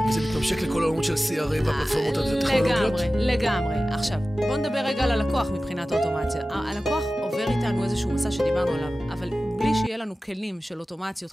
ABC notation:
X:1
M:4/4
L:1/16
Q:"Swing 16ths" 1/4=97
K:Bbm
V:1 name="Steel-string acoustic guitar"
=A6- A z8 z | c6 f4 z2 e3 d | d6 f4 z2 e3 d | A6 c2 B6 =A2 |]
V:2 name="Nylon-string guitar"
=A,2 G2 D2 _A2 D2 G2 A2 D2 | A,,2 C2 A,2 A2 A,2 C2 A2 A,2 | D,2 F4 A2 C2 E F A2 C2 | B,,2 F2 D2 A2 D2 F2 A2 =A,2 |]
V:3 name="Upright bass" clef=bass
=A,,,3 G,,,3 A,,,2 z A,,, _A,,, G,,, z =A,,, F,,, G,,, | A,,,3 C,,3 C,,2 B,,,2 A,,,4 z2 | D,,3 F,,3 F,,2 E,,2 D,,4 z2 | B,,,3 D,,3 D,,2 C,,2 B,,,4 =A,,,2 |]